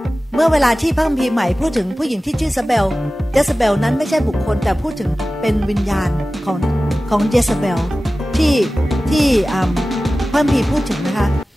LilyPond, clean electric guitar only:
\new Staff \with { instrumentName = "Clean electric guitar" } { \time 4/4 \key d \minor \tempo 4 = 105 c'16 r16 d'16 r16 f'16 r8 g'16 f'16 r8 d'16 r16 c'16 bes16 r16 | c'16 r16 d'16 r16 f'16 r8 g'16 f'16 r8 d'16 r16 c'16 a16 r16 | c'16 r16 d'16 r16 f'16 r8 g'16 f'16 r8 d'16 r16 c'16 bes16 r16 | c'16 r16 d'16 r16 f'16 r8 g'16 f'16 r8 d'16 r16 c'16 bes16 r16 |
c'16 r16 d'16 r16 f'16 r8 g'16 f'16 r8 d'16 r16 c'16 bes16 r16 | }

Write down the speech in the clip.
เมื่อเวลาที่พระคัมภีร์ใหม่พูดถึงผู้หญิงที่ชื่อเยเซเบลเจสเบลนั้นไม่ใช่บุคคลแต่พูดถึงเป็นวิญญาณของของเจสเบลที่ที่พระคัมภีร์พูดถึงนะคะ